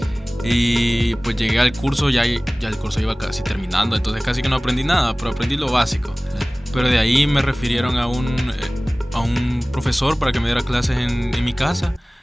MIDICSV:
0, 0, Header, 1, 4, 480
1, 0, Start_track
1, 0, Key_signature, 3, "minor"
1, 0, Tempo, 491803
1, 20, Time_signature, 4, 2, 24, 8
1, 11677, End_track
2, 0, Start_track
2, 0, Title_t, "Analog synth pad"
2, 0, Program_c, 0, 89
2, 0, Note_on_c, 0, 57, 83
2, 0, Note_on_c, 0, 64, 73
2, 0, Note_on_c, 0, 71, 71
2, 0, Note_on_c, 0, 73, 91
2, 1901, Note_off_c, 0, 71, 0
2, 1902, Note_off_c, 0, 57, 0
2, 1902, Note_off_c, 0, 64, 0
2, 1941, Note_on_c, 0, 66, 78
2, 1942, Note_on_c, 0, 81, 89
2, 1943, Note_on_c, 0, 80, 74
2, 5742, Note_off_c, 0, 66, 0
2, 5743, Note_off_c, 0, 81, 0
2, 5744, Note_off_c, 0, 80, 0
2, 5778, Note_on_c, 0, 57, 78
2, 5780, Note_on_c, 0, 64, 74
2, 5780, Note_on_c, 0, 71, 73
2, 9581, Note_off_c, 0, 57, 0
2, 9581, Note_off_c, 0, 73, 0
2, 9582, Note_off_c, 0, 64, 0
2, 9582, Note_off_c, 0, 71, 0
2, 9625, Note_on_c, 0, 81, 89
2, 9626, Note_on_c, 0, 66, 78
2, 9626, Note_on_c, 0, 73, 77
2, 9627, Note_on_c, 0, 80, 74
2, 11677, Note_off_c, 0, 66, 0
2, 11677, Note_off_c, 0, 73, 0
2, 11677, Note_off_c, 0, 80, 0
2, 11677, Note_off_c, 0, 81, 0
2, 11677, End_track
3, 0, Start_track
3, 0, Title_t, "Analog synth bass"
3, 0, Program_c, 1, 38
3, 20, Note_on_c, 1, 30, 100
3, 1408, Note_off_c, 1, 30, 0
3, 1459, Note_on_c, 1, 33, 85
3, 1888, Note_off_c, 1, 33, 0
3, 1939, Note_on_c, 1, 30, 101
3, 3688, Note_off_c, 1, 30, 0
3, 3749, Note_on_c, 1, 42, 81
3, 3829, Note_off_c, 1, 42, 0
3, 3859, Note_on_c, 1, 30, 99
3, 5248, Note_off_c, 1, 30, 0
3, 5299, Note_on_c, 1, 33, 82
3, 5728, Note_off_c, 1, 33, 0
3, 5779, Note_on_c, 1, 30, 105
3, 7528, Note_off_c, 1, 30, 0
3, 7587, Note_on_c, 1, 42, 81
3, 7668, Note_off_c, 1, 42, 0
3, 7700, Note_on_c, 1, 30, 100
3, 9026, Note_on_c, 1, 32, 85
3, 9040, Note_off_c, 1, 30, 0
3, 9108, Note_off_c, 1, 32, 0
3, 9140, Note_on_c, 1, 37, 100
3, 9568, Note_off_c, 1, 37, 0
3, 9618, Note_on_c, 1, 30, 98
3, 11368, Note_off_c, 1, 30, 0
3, 11426, Note_on_c, 1, 42, 83
3, 11508, Note_off_c, 1, 42, 0
3, 11537, Note_on_c, 1, 30, 100
3, 11677, Note_off_c, 1, 30, 0
3, 11677, End_track
4, 0, Start_track
4, 0, Title_t, "Drums"
4, 20, Note_on_c, 9, 36, 123
4, 21, Note_on_c, 9, 37, 94
4, 24, Note_on_c, 9, 82, 55
4, 118, Note_off_c, 9, 36, 0
4, 119, Note_off_c, 9, 37, 0
4, 121, Note_off_c, 9, 82, 0
4, 151, Note_on_c, 9, 82, 39
4, 248, Note_off_c, 9, 82, 0
4, 261, Note_on_c, 9, 46, 94
4, 263, Note_on_c, 9, 82, 100
4, 359, Note_off_c, 9, 46, 0
4, 361, Note_off_c, 9, 82, 0
4, 387, Note_on_c, 9, 37, 77
4, 390, Note_on_c, 9, 82, 42
4, 485, Note_off_c, 9, 37, 0
4, 487, Note_off_c, 9, 82, 0
4, 500, Note_on_c, 9, 36, 124
4, 500, Note_on_c, 9, 39, 97
4, 502, Note_on_c, 9, 82, 53
4, 597, Note_off_c, 9, 36, 0
4, 597, Note_off_c, 9, 39, 0
4, 600, Note_off_c, 9, 82, 0
4, 628, Note_on_c, 9, 82, 37
4, 726, Note_off_c, 9, 82, 0
4, 741, Note_on_c, 9, 37, 98
4, 741, Note_on_c, 9, 39, 54
4, 741, Note_on_c, 9, 46, 86
4, 743, Note_on_c, 9, 82, 100
4, 838, Note_off_c, 9, 37, 0
4, 838, Note_off_c, 9, 39, 0
4, 838, Note_off_c, 9, 46, 0
4, 841, Note_off_c, 9, 82, 0
4, 869, Note_on_c, 9, 82, 42
4, 966, Note_off_c, 9, 82, 0
4, 979, Note_on_c, 9, 36, 125
4, 982, Note_on_c, 9, 82, 56
4, 1077, Note_off_c, 9, 36, 0
4, 1079, Note_off_c, 9, 82, 0
4, 1106, Note_on_c, 9, 37, 77
4, 1204, Note_off_c, 9, 37, 0
4, 1220, Note_on_c, 9, 39, 51
4, 1220, Note_on_c, 9, 46, 89
4, 1222, Note_on_c, 9, 82, 96
4, 1318, Note_off_c, 9, 39, 0
4, 1318, Note_off_c, 9, 46, 0
4, 1320, Note_off_c, 9, 82, 0
4, 1349, Note_on_c, 9, 82, 41
4, 1446, Note_off_c, 9, 82, 0
4, 1458, Note_on_c, 9, 37, 90
4, 1458, Note_on_c, 9, 39, 101
4, 1459, Note_on_c, 9, 36, 123
4, 1460, Note_on_c, 9, 82, 53
4, 1555, Note_off_c, 9, 37, 0
4, 1555, Note_off_c, 9, 39, 0
4, 1556, Note_off_c, 9, 36, 0
4, 1558, Note_off_c, 9, 82, 0
4, 1700, Note_on_c, 9, 46, 85
4, 1703, Note_on_c, 9, 82, 98
4, 1798, Note_off_c, 9, 46, 0
4, 1800, Note_off_c, 9, 82, 0
4, 1826, Note_on_c, 9, 37, 86
4, 1829, Note_on_c, 9, 82, 44
4, 1924, Note_off_c, 9, 37, 0
4, 1926, Note_off_c, 9, 82, 0
4, 1938, Note_on_c, 9, 36, 117
4, 1941, Note_on_c, 9, 37, 91
4, 1943, Note_on_c, 9, 82, 55
4, 2036, Note_off_c, 9, 36, 0
4, 2038, Note_off_c, 9, 37, 0
4, 2041, Note_off_c, 9, 82, 0
4, 2069, Note_on_c, 9, 82, 38
4, 2167, Note_off_c, 9, 82, 0
4, 2181, Note_on_c, 9, 46, 94
4, 2183, Note_on_c, 9, 82, 100
4, 2279, Note_off_c, 9, 46, 0
4, 2281, Note_off_c, 9, 82, 0
4, 2305, Note_on_c, 9, 37, 77
4, 2307, Note_on_c, 9, 82, 40
4, 2402, Note_off_c, 9, 37, 0
4, 2405, Note_off_c, 9, 82, 0
4, 2418, Note_on_c, 9, 39, 102
4, 2419, Note_on_c, 9, 36, 119
4, 2420, Note_on_c, 9, 82, 51
4, 2515, Note_off_c, 9, 39, 0
4, 2517, Note_off_c, 9, 36, 0
4, 2518, Note_off_c, 9, 82, 0
4, 2546, Note_on_c, 9, 82, 39
4, 2644, Note_off_c, 9, 82, 0
4, 2659, Note_on_c, 9, 37, 94
4, 2659, Note_on_c, 9, 46, 90
4, 2662, Note_on_c, 9, 82, 95
4, 2757, Note_off_c, 9, 37, 0
4, 2757, Note_off_c, 9, 46, 0
4, 2759, Note_off_c, 9, 82, 0
4, 2788, Note_on_c, 9, 82, 40
4, 2885, Note_off_c, 9, 82, 0
4, 2899, Note_on_c, 9, 36, 121
4, 2903, Note_on_c, 9, 82, 54
4, 2997, Note_off_c, 9, 36, 0
4, 3001, Note_off_c, 9, 82, 0
4, 3025, Note_on_c, 9, 37, 79
4, 3123, Note_off_c, 9, 37, 0
4, 3140, Note_on_c, 9, 46, 90
4, 3142, Note_on_c, 9, 82, 94
4, 3237, Note_off_c, 9, 46, 0
4, 3240, Note_off_c, 9, 82, 0
4, 3269, Note_on_c, 9, 82, 38
4, 3367, Note_off_c, 9, 82, 0
4, 3379, Note_on_c, 9, 36, 123
4, 3379, Note_on_c, 9, 37, 93
4, 3379, Note_on_c, 9, 39, 109
4, 3382, Note_on_c, 9, 82, 54
4, 3477, Note_off_c, 9, 36, 0
4, 3477, Note_off_c, 9, 37, 0
4, 3477, Note_off_c, 9, 39, 0
4, 3479, Note_off_c, 9, 82, 0
4, 3620, Note_on_c, 9, 46, 89
4, 3622, Note_on_c, 9, 82, 93
4, 3718, Note_off_c, 9, 46, 0
4, 3720, Note_off_c, 9, 82, 0
4, 3747, Note_on_c, 9, 37, 80
4, 3749, Note_on_c, 9, 82, 41
4, 3845, Note_off_c, 9, 37, 0
4, 3847, Note_off_c, 9, 82, 0
4, 3859, Note_on_c, 9, 36, 112
4, 3863, Note_on_c, 9, 82, 52
4, 3957, Note_off_c, 9, 36, 0
4, 3961, Note_off_c, 9, 82, 0
4, 3990, Note_on_c, 9, 82, 36
4, 4088, Note_off_c, 9, 82, 0
4, 4102, Note_on_c, 9, 37, 92
4, 4102, Note_on_c, 9, 46, 95
4, 4104, Note_on_c, 9, 82, 93
4, 4200, Note_off_c, 9, 37, 0
4, 4200, Note_off_c, 9, 46, 0
4, 4202, Note_off_c, 9, 82, 0
4, 4230, Note_on_c, 9, 82, 38
4, 4328, Note_off_c, 9, 82, 0
4, 4339, Note_on_c, 9, 36, 114
4, 4340, Note_on_c, 9, 39, 104
4, 4342, Note_on_c, 9, 82, 50
4, 4437, Note_off_c, 9, 36, 0
4, 4437, Note_off_c, 9, 39, 0
4, 4440, Note_off_c, 9, 82, 0
4, 4466, Note_on_c, 9, 37, 78
4, 4469, Note_on_c, 9, 82, 37
4, 4564, Note_off_c, 9, 37, 0
4, 4566, Note_off_c, 9, 82, 0
4, 4580, Note_on_c, 9, 39, 56
4, 4580, Note_on_c, 9, 46, 88
4, 4583, Note_on_c, 9, 82, 96
4, 4678, Note_off_c, 9, 39, 0
4, 4678, Note_off_c, 9, 46, 0
4, 4680, Note_off_c, 9, 82, 0
4, 4710, Note_on_c, 9, 82, 39
4, 4808, Note_off_c, 9, 82, 0
4, 4819, Note_on_c, 9, 36, 120
4, 4821, Note_on_c, 9, 37, 86
4, 4823, Note_on_c, 9, 82, 49
4, 4917, Note_off_c, 9, 36, 0
4, 4918, Note_off_c, 9, 37, 0
4, 4921, Note_off_c, 9, 82, 0
4, 5061, Note_on_c, 9, 46, 88
4, 5064, Note_on_c, 9, 82, 91
4, 5159, Note_off_c, 9, 46, 0
4, 5161, Note_off_c, 9, 82, 0
4, 5188, Note_on_c, 9, 37, 75
4, 5190, Note_on_c, 9, 82, 38
4, 5286, Note_off_c, 9, 37, 0
4, 5288, Note_off_c, 9, 82, 0
4, 5300, Note_on_c, 9, 36, 118
4, 5300, Note_on_c, 9, 39, 108
4, 5303, Note_on_c, 9, 82, 52
4, 5397, Note_off_c, 9, 36, 0
4, 5398, Note_off_c, 9, 39, 0
4, 5400, Note_off_c, 9, 82, 0
4, 5540, Note_on_c, 9, 37, 89
4, 5540, Note_on_c, 9, 46, 85
4, 5542, Note_on_c, 9, 82, 94
4, 5637, Note_off_c, 9, 37, 0
4, 5637, Note_off_c, 9, 46, 0
4, 5640, Note_off_c, 9, 82, 0
4, 5670, Note_on_c, 9, 82, 42
4, 5768, Note_off_c, 9, 82, 0
4, 5780, Note_on_c, 9, 36, 113
4, 5782, Note_on_c, 9, 82, 52
4, 5877, Note_off_c, 9, 36, 0
4, 5880, Note_off_c, 9, 82, 0
4, 5904, Note_on_c, 9, 37, 76
4, 5906, Note_on_c, 9, 82, 37
4, 6002, Note_off_c, 9, 37, 0
4, 6004, Note_off_c, 9, 82, 0
4, 6018, Note_on_c, 9, 46, 100
4, 6021, Note_on_c, 9, 82, 91
4, 6116, Note_off_c, 9, 46, 0
4, 6118, Note_off_c, 9, 82, 0
4, 6149, Note_on_c, 9, 82, 39
4, 6246, Note_off_c, 9, 82, 0
4, 6259, Note_on_c, 9, 37, 95
4, 6259, Note_on_c, 9, 39, 111
4, 6260, Note_on_c, 9, 36, 112
4, 6262, Note_on_c, 9, 82, 53
4, 6357, Note_off_c, 9, 36, 0
4, 6357, Note_off_c, 9, 37, 0
4, 6357, Note_off_c, 9, 39, 0
4, 6359, Note_off_c, 9, 82, 0
4, 6389, Note_on_c, 9, 82, 35
4, 6486, Note_off_c, 9, 82, 0
4, 6500, Note_on_c, 9, 46, 97
4, 6503, Note_on_c, 9, 82, 96
4, 6598, Note_off_c, 9, 46, 0
4, 6600, Note_off_c, 9, 82, 0
4, 6628, Note_on_c, 9, 37, 78
4, 6631, Note_on_c, 9, 82, 39
4, 6726, Note_off_c, 9, 37, 0
4, 6728, Note_off_c, 9, 82, 0
4, 6740, Note_on_c, 9, 36, 117
4, 6744, Note_on_c, 9, 82, 50
4, 6838, Note_off_c, 9, 36, 0
4, 6842, Note_off_c, 9, 82, 0
4, 6982, Note_on_c, 9, 37, 92
4, 6982, Note_on_c, 9, 46, 99
4, 6984, Note_on_c, 9, 82, 88
4, 7080, Note_off_c, 9, 37, 0
4, 7080, Note_off_c, 9, 46, 0
4, 7082, Note_off_c, 9, 82, 0
4, 7110, Note_on_c, 9, 82, 38
4, 7208, Note_off_c, 9, 82, 0
4, 7220, Note_on_c, 9, 36, 115
4, 7222, Note_on_c, 9, 39, 108
4, 7224, Note_on_c, 9, 82, 51
4, 7317, Note_off_c, 9, 36, 0
4, 7319, Note_off_c, 9, 39, 0
4, 7322, Note_off_c, 9, 82, 0
4, 7348, Note_on_c, 9, 37, 80
4, 7446, Note_off_c, 9, 37, 0
4, 7461, Note_on_c, 9, 46, 96
4, 7464, Note_on_c, 9, 82, 92
4, 7559, Note_off_c, 9, 46, 0
4, 7561, Note_off_c, 9, 82, 0
4, 7589, Note_on_c, 9, 82, 40
4, 7687, Note_off_c, 9, 82, 0
4, 7700, Note_on_c, 9, 36, 113
4, 7702, Note_on_c, 9, 37, 92
4, 7704, Note_on_c, 9, 82, 51
4, 7798, Note_off_c, 9, 36, 0
4, 7799, Note_off_c, 9, 37, 0
4, 7801, Note_off_c, 9, 82, 0
4, 7829, Note_on_c, 9, 82, 35
4, 7926, Note_off_c, 9, 82, 0
4, 7940, Note_on_c, 9, 46, 97
4, 7942, Note_on_c, 9, 82, 93
4, 8037, Note_off_c, 9, 46, 0
4, 8040, Note_off_c, 9, 82, 0
4, 8069, Note_on_c, 9, 37, 80
4, 8071, Note_on_c, 9, 82, 39
4, 8167, Note_off_c, 9, 37, 0
4, 8169, Note_off_c, 9, 82, 0
4, 8179, Note_on_c, 9, 36, 112
4, 8183, Note_on_c, 9, 39, 110
4, 8185, Note_on_c, 9, 82, 52
4, 8277, Note_off_c, 9, 36, 0
4, 8280, Note_off_c, 9, 39, 0
4, 8283, Note_off_c, 9, 82, 0
4, 8311, Note_on_c, 9, 82, 36
4, 8408, Note_off_c, 9, 82, 0
4, 8419, Note_on_c, 9, 37, 102
4, 8419, Note_on_c, 9, 39, 58
4, 8419, Note_on_c, 9, 46, 100
4, 8422, Note_on_c, 9, 82, 98
4, 8517, Note_off_c, 9, 37, 0
4, 8517, Note_off_c, 9, 39, 0
4, 8517, Note_off_c, 9, 46, 0
4, 8519, Note_off_c, 9, 82, 0
4, 8549, Note_on_c, 9, 82, 37
4, 8647, Note_off_c, 9, 82, 0
4, 8659, Note_on_c, 9, 36, 121
4, 8664, Note_on_c, 9, 82, 48
4, 8757, Note_off_c, 9, 36, 0
4, 8761, Note_off_c, 9, 82, 0
4, 8789, Note_on_c, 9, 37, 80
4, 8791, Note_on_c, 9, 82, 35
4, 8886, Note_off_c, 9, 37, 0
4, 8889, Note_off_c, 9, 82, 0
4, 8901, Note_on_c, 9, 46, 98
4, 8903, Note_on_c, 9, 82, 92
4, 8998, Note_off_c, 9, 46, 0
4, 9001, Note_off_c, 9, 82, 0
4, 9025, Note_on_c, 9, 36, 57
4, 9028, Note_on_c, 9, 46, 53
4, 9030, Note_on_c, 9, 82, 40
4, 9123, Note_off_c, 9, 36, 0
4, 9125, Note_off_c, 9, 46, 0
4, 9127, Note_off_c, 9, 82, 0
4, 9139, Note_on_c, 9, 36, 112
4, 9142, Note_on_c, 9, 37, 98
4, 9142, Note_on_c, 9, 39, 105
4, 9144, Note_on_c, 9, 82, 53
4, 9237, Note_off_c, 9, 36, 0
4, 9240, Note_off_c, 9, 37, 0
4, 9240, Note_off_c, 9, 39, 0
4, 9242, Note_off_c, 9, 82, 0
4, 9271, Note_on_c, 9, 82, 35
4, 9369, Note_off_c, 9, 82, 0
4, 9382, Note_on_c, 9, 46, 97
4, 9384, Note_on_c, 9, 82, 92
4, 9480, Note_off_c, 9, 46, 0
4, 9482, Note_off_c, 9, 82, 0
4, 9508, Note_on_c, 9, 37, 85
4, 9510, Note_on_c, 9, 82, 39
4, 9606, Note_off_c, 9, 37, 0
4, 9608, Note_off_c, 9, 82, 0
4, 9619, Note_on_c, 9, 36, 113
4, 9622, Note_on_c, 9, 37, 103
4, 9625, Note_on_c, 9, 82, 58
4, 9716, Note_off_c, 9, 36, 0
4, 9720, Note_off_c, 9, 37, 0
4, 9722, Note_off_c, 9, 82, 0
4, 9750, Note_on_c, 9, 82, 38
4, 9847, Note_off_c, 9, 82, 0
4, 9861, Note_on_c, 9, 46, 102
4, 9864, Note_on_c, 9, 82, 99
4, 9959, Note_off_c, 9, 46, 0
4, 9961, Note_off_c, 9, 82, 0
4, 9986, Note_on_c, 9, 37, 84
4, 9988, Note_on_c, 9, 82, 40
4, 10083, Note_off_c, 9, 37, 0
4, 10086, Note_off_c, 9, 82, 0
4, 10099, Note_on_c, 9, 36, 127
4, 10099, Note_on_c, 9, 39, 104
4, 10101, Note_on_c, 9, 82, 53
4, 10196, Note_off_c, 9, 36, 0
4, 10196, Note_off_c, 9, 39, 0
4, 10199, Note_off_c, 9, 82, 0
4, 10227, Note_on_c, 9, 82, 40
4, 10325, Note_off_c, 9, 82, 0
4, 10339, Note_on_c, 9, 37, 100
4, 10339, Note_on_c, 9, 46, 97
4, 10341, Note_on_c, 9, 82, 97
4, 10436, Note_off_c, 9, 37, 0
4, 10436, Note_off_c, 9, 46, 0
4, 10439, Note_off_c, 9, 82, 0
4, 10468, Note_on_c, 9, 82, 40
4, 10565, Note_off_c, 9, 82, 0
4, 10578, Note_on_c, 9, 36, 120
4, 10579, Note_on_c, 9, 82, 52
4, 10676, Note_off_c, 9, 36, 0
4, 10676, Note_off_c, 9, 82, 0
4, 10704, Note_on_c, 9, 37, 79
4, 10801, Note_off_c, 9, 37, 0
4, 10821, Note_on_c, 9, 46, 91
4, 10823, Note_on_c, 9, 82, 97
4, 10918, Note_off_c, 9, 46, 0
4, 10921, Note_off_c, 9, 82, 0
4, 10950, Note_on_c, 9, 82, 40
4, 11048, Note_off_c, 9, 82, 0
4, 11058, Note_on_c, 9, 36, 123
4, 11063, Note_on_c, 9, 37, 97
4, 11063, Note_on_c, 9, 39, 107
4, 11065, Note_on_c, 9, 82, 54
4, 11155, Note_off_c, 9, 36, 0
4, 11160, Note_off_c, 9, 37, 0
4, 11160, Note_off_c, 9, 39, 0
4, 11163, Note_off_c, 9, 82, 0
4, 11301, Note_on_c, 9, 46, 94
4, 11304, Note_on_c, 9, 82, 95
4, 11399, Note_off_c, 9, 46, 0
4, 11401, Note_off_c, 9, 82, 0
4, 11428, Note_on_c, 9, 37, 88
4, 11431, Note_on_c, 9, 82, 42
4, 11526, Note_off_c, 9, 37, 0
4, 11528, Note_off_c, 9, 82, 0
4, 11538, Note_on_c, 9, 36, 116
4, 11546, Note_on_c, 9, 82, 56
4, 11636, Note_off_c, 9, 36, 0
4, 11643, Note_off_c, 9, 82, 0
4, 11677, End_track
0, 0, End_of_file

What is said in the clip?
Y pues llegué al curso, ya, ya el curso iba casi terminando, entonces casi que no aprendí nada, pero aprendí lo básico. Claro. Pero de ahí me refirieron a un, eh, a un profesor para que me diera clases en, en mi casa.